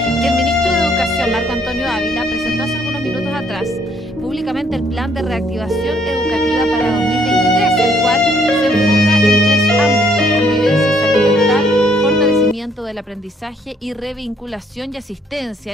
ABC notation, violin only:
X:1
M:4/4
L:1/16
Q:1/4=60
K:Ebm
V:1 name="Violin"
f4 e8 z4 | z4 B4 g4 f3 d | e4 f2 e c d2 c B c4 |]